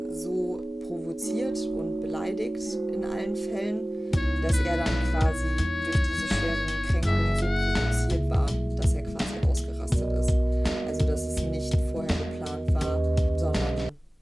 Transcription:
Already playing: B3 D#4 G#4 C#5
1.22 A3 D#4 F#4
1.27 C#5
2.66 G#3 E4 F#4
2.72 C5
4.11 C#2 B3 D#4 E4, kick, closed hi-hat, maracas
4.16 C#5
4.36 maracas
4.49 B4, kick, closed hi-hat, maracas
4.73 maracas
4.86 B1, snare, closed hi-hat, maracas
5.09 maracas
5.21 C#5, kick, closed hi-hat, low conga, maracas
5.46 maracas
5.58 E2, closed hi-hat, high conga, maracas
5.82 maracas
5.93 kick, closed hi-hat, maracas
6.17 muted upright bass stroke, high conga, maracas
6.30 G1, snare, closed hi-hat, maracas
6.54 maracas
6.67 closed hi-hat, low conga, maracas
6.90 kick, maracas
7.01 F#1 A#3 E4 G#4, closed hi-hat, maracas
7.05 E5
7.26 maracas
7.38 F#5, closed hi-hat, maracas
7.62 maracas
7.75 A#1, snare, closed hi-hat, maracas
7.98 maracas
8.10 C#2, closed hi-hat, low conga, maracas
8.34 kick, maracas
8.47 B1, closed hi-hat, high conga, maracas
8.70 maracas
8.82 kick, closed hi-hat, maracas
9.07 muted upright bass stroke, high conga, maracas
9.19 C2, snare, closed hi-hat, maracas
9.43 kick, maracas
9.56 closed hi-hat, low conga, maracas
9.80 maracas
9.89 B1 B3 F#4 A#4, kick, closed hi-hat
9.93 D5, maracas
10.01 D#5
10.16 maracas
10.28 kick, closed hi-hat, maracas
10.52 maracas
10.64 D#2, snare, closed hi-hat, maracas
10.88 maracas
11.00 kick, closed hi-hat, low conga, maracas
11.24 maracas
11.37 C#2, closed hi-hat, high conga, maracas
11.59 maracas
11.71 kick, closed hi-hat, maracas
11.95 muted upright bass stroke, high conga, maracas
12.09 E2, snare, closed hi-hat, maracas
12.32 maracas
12.45 closed hi-hat, low conga, maracas
12.68 kick, maracas
12.79 D#2 C#4 G4 B4, closed hi-hat, maracas
12.84 D#5
13.04 maracas
13.17 kick, closed hi-hat, maracas
13.40 maracas
13.53 B1, snare, closed hi-hat, maracas
13.76 snare, maracas

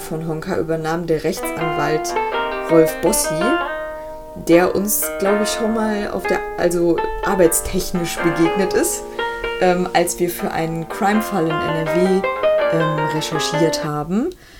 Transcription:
Already playing: G2 G3 B3
1.37 B3
1.43 E4
1.59 A2 F4
2.09 B2
2.16 A4
2.32 C3 D#3 A#3 C4 A#4
2.51 G4
2.69 D#4
2.87 C4
3.06 D4
3.24 D#4
3.41 F4
3.61 D#4
4.52 D3
5.02 D#3
5.25 F2 F3 A3 D#4 F4
6.25 G#4
6.98 A4
7.23 A4
7.44 G2
7.95 A2
8.17 A#2 F3 C4 D4 F4
8.45 G#4
9.19 A#4
9.44 A#4
10.39 A2
10.90 G2
11.12 F2 C4 F4
11.50 F4
11.68 D4
11.86 G2 D#4
12.05 G4
12.24 C5
12.36 G#2
12.43 D#5
12.58 A#2 A#3 D4 D5
12.80 C5
12.98 A#4
13.16 A4
13.32 C3 G#4
13.54 D4
13.82 D3

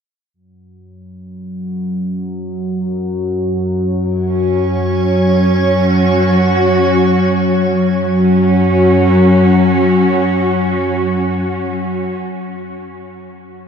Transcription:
0.34 F#2 F#3
4.04 F#3 C#5
4.28 C#4
5.69 F#4
7.73 F#2 F#3
7.90 C#4
8.03 F#4

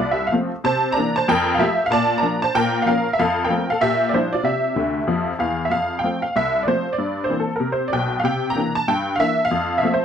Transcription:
Already playing: F4 D5
0.00 C2
0.11 G4 E5
0.27 F5
0.32 F3 A3 C4
0.64 C3 C5 A5
0.92 D5 A#5
0.97 E3 A#3 D4
1.16 C5 A5
1.28 F2 A#4 G5
1.55 F5
1.59 F3 A3 F4 G4 E5
1.86 F5
1.91 A#2 D5 A5
2.18 D5 A#5
2.23 F3 A#3 D4
2.42 C5 A5
2.55 A#2 A#4 G5
2.82 F3 F5
2.87 A#3 C#4 A#4 F5
3.13 E5
3.19 F2 A4 F5
3.44 A#4 G5
3.50 F3 A3 C4
3.70 A4 F5
3.81 A#2 G4 E5
4.09 D5
4.14 F3 G3 D4 E4 C5
4.33 F4 D5
4.43 C3 G4 E5
4.76 D2 D3
5.07 F2 F3
5.39 E2 E3 F5
5.65 E5
5.70 F2 F5
5.99 G5
6.04 F3 A3 C4
6.22 F5
6.36 C2 E5
6.63 A3 D5
6.67 F3 C4 C5
6.93 D5
6.98 G2
7.24 C5
7.30 E3 A#3 C4
7.40 A4
7.56 A#4
7.60 C3
7.72 C5
7.88 D5
7.93 B1 B2 G5
8.20 F5
8.24 C3 G5
8.50 A#5
8.56 E3 A#3 D4
8.75 A5
8.88 G2 G5
9.16 E3 A#3 F5
9.20 D4 E5
9.45 F5
9.51 F2
9.78 E5
9.83 F3 A3 C4
9.94 C5

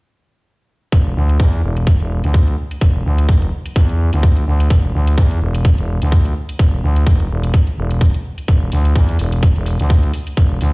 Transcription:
0.92 E1, kick, closed hi-hat
1.16 D2
1.29 closed hi-hat
1.40 E2, kick, closed hi-hat
1.53 closed hi-hat
1.63 E1
1.77 closed hi-hat
1.87 kick, closed hi-hat
2.00 E1, closed hi-hat
2.24 D2, closed hi-hat
2.34 kick, closed hi-hat
2.47 closed hi-hat
2.71 closed hi-hat
2.81 E1, kick, closed hi-hat
3.05 D2
3.18 closed hi-hat
3.29 F1, kick, closed hi-hat
3.42 closed hi-hat
3.66 closed hi-hat
3.76 E2, kick, closed hi-hat
3.89 closed hi-hat
4.13 D2, closed hi-hat
4.23 kick, closed hi-hat
4.36 closed hi-hat
4.47 D2
4.60 closed hi-hat
4.70 E1, kick, closed hi-hat
4.94 D2
5.07 closed hi-hat
5.18 E2, kick, closed hi-hat
5.31 closed hi-hat
5.41 E1
5.54 closed hi-hat
5.65 kick, closed hi-hat
5.78 E1, closed hi-hat
6.02 D2, closed hi-hat
6.12 kick, closed hi-hat
6.25 closed hi-hat
6.49 closed hi-hat
6.59 E1, kick, closed hi-hat
6.83 D2
6.96 closed hi-hat
7.07 F1, kick, closed hi-hat
7.20 closed hi-hat
7.30 E1
7.43 closed hi-hat
7.54 kick, closed hi-hat
7.67 closed hi-hat
7.77 E1
7.91 closed hi-hat
8.01 kick, closed hi-hat
8.14 closed hi-hat
8.38 closed hi-hat
8.48 E1, kick, closed hi-hat
8.72 D2, open hi-hat
8.85 closed hi-hat
8.95 E2, kick, closed hi-hat
9.09 closed hi-hat
9.19 E1, open hi-hat
9.32 closed hi-hat
9.43 kick, closed hi-hat
9.56 E1, closed hi-hat
9.66 open hi-hat
9.80 D2, closed hi-hat
9.90 kick, closed hi-hat
10.03 closed hi-hat
10.14 open hi-hat
10.27 closed hi-hat
10.37 E1, kick, closed hi-hat
10.61 D2, open hi-hat

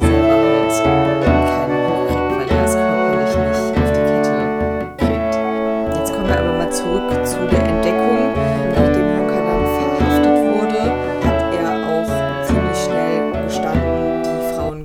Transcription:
0.00 A2 E4 A4 C#5, frame drum
0.21 E5
0.42 D5
0.63 E5, frame drum
0.84 C#3 F#5, frame drum
1.05 D5, frame drum
1.22 B3 D4 F#4 E5
1.26 B2 D4, frame drum
1.67 D4 F#4 D5
1.88 C#5, frame drum
2.08 D4 F#4 B4, frame drum
2.30 G4, frame drum
2.48 F#3 A3 F#4 A4, frame drum
2.52 F#3
2.72 C#5
2.92 B4
3.13 C#5, frame drum
3.30 A3 F#4 A4 C#5, frame drum
3.34 F#4
3.55 frame drum
3.73 D3 A3 F#4 A4 D5, frame drum
4.40 frame drum
4.61 frame drum
4.81 frame drum
4.98 A2 C#4 E4 A4, frame drum
5.03 A2 A3 C#4 E5
5.44 F#5
5.64 E5
5.86 C#4 E4 E5, frame drum
6.08 C#5, frame drum
6.25 G2 B3 D4 B4 D5, frame drum
6.29 G2
6.69 B3 E4 C#5
6.91 B4
7.10 B2 D4, frame drum
7.31 D4 B4, frame drum
7.49 A2 A3 C#4 E4 A4 E5, frame drum
7.53 C#4
7.95 F#5
8.15 E5
8.35 C#3 A3 E5, frame drum
8.56 C#5, frame drum
8.73 D3 B3 D4 F#4 A4 D5, frame drum
8.78 D3
8.97 A3
9.18 F#4 B4
9.40 A4
9.59 D4, frame drum
9.80 C#4 A4, frame drum
9.98 B3 D4 E4 F#4 A4 F#5, frame drum
10.23 D4
10.42 A3 D4 G5
10.64 F#5
10.83 B2 D4 F#5, frame drum
11.04 D5, frame drum
11.21 A2 C#4 E4 A4 E5, frame drum
11.25 C#4 E4
11.65 A3 E4 F#5
11.87 E5
12.08 C#3 E4 E5, frame drum
12.29 C#5, frame drum
12.46 D3 A3 D4 F#4 A4 D5, frame drum
12.50 F#4
12.55 E5
12.61 D5
12.71 F#3
12.88 B3 D4 F#4 A4 D5
13.12 A3
13.32 F#3 A3 D4 E5, frame drum
13.54 F#5, frame drum
13.72 E3 B3 E4 G4 E5, frame drum
14.59 frame drum

